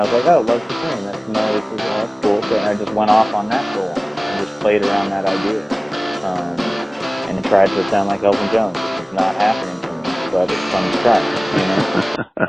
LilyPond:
<<
  \new Staff \with { instrumentName = "Overdriven electric guitar" } { \time 4/4 \key d \minor \tempo 4 = 138 <e g c' e'>8 r4 <e g c' e'>8 r4 <e g c' e'>8 r8 | <e g c' e'>8 r4 <e g c' e'>8 r4 <e g c' e'>8 r8 | <d a d' f'>8 r4 <d a d' f'>8 r4 <d a d' f'>8 r8 | <d a d' f'>8 r4 <d a d' f'>8 r4 <d a d' f'>8 r8 |
<e g c' e'>8 r4 <e g c' e'>8 r4 <e g c' e'>8 r8 | <e g c' e'>8 r4 <e g c' e'>8 r4 <e g c' e'>8 r8 | <d f a d'>8 <d f a d'>8 <d f a d'>8 <d f a d'>8 <d f a d'>8 <d f a d'>8 <d f a d'>8 <d f a d'>8 | }
  \new Staff \with { instrumentName = "Picked electric bass" } { \clef bass \time 4/4 \key d \minor c,8 c,8 c,8 c,8 c,8 c,8 c,8 c,8 | c,8 c,8 c,8 c,8 c,8 c,8 c,8 c,8 | d,8 d,8 d,8 d,8 d,8 d,8 d,8 d,8 | d,8 d,8 d,8 d,8 d,8 d,8 d,8 d,8 |
c,8 c,8 c,8 c,8 c,8 c,8 c,8 c,8 | c,8 c,8 c,8 c,8 c,8 c,8 c,8 c,8 | d,8 d,8 d,8 d,8 d,8 d8 d,8 bes,,8 | }
  \new DrumStaff \with { instrumentName = "Drums" } \drummode { \time 4/4 <hho bd>8 hho8 <hho sn>8 <hho bd>8 hho8 <hho bd>8 <hho sn>8 hho8 | <hho bd>8 hho8 <hho sn>8 <hho bd>8 hho8 <hho bd>8 <hho sn>8 hho8 | <hho bd>8 hho8 <hho sn>8 <hho bd>8 hho8 <hho bd>8 <hho sn>8 hho8 | <hho bd>8 hho8 <hho sn>8 <hho bd>8 hho8 <hho bd>8 <hho sn>8 hho16 sn16 |
<hho bd>8 hho8 <hho sn>8 <hho bd>8 hho8 <hho bd>8 <hho sn>8 hho8 | <hho bd>8 hho8 <hho sn>8 <hho bd>8 hho8 <hho bd>8 <hho sn>8 hho8 | <cymc bd>8 cymr8 <cymr sn>8 cymr8 <bd cymr>8 cymr8 <cymr sn>16 sn16 cymr8 | }
>>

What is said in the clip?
I was like, oh, Love Supreme, that's the melody for oh, that's cool. So I just went off on that for a while and just played around that idea. Um and tried to sound like Elvin Jones, which is not happening for me, but it's fun to try, you know?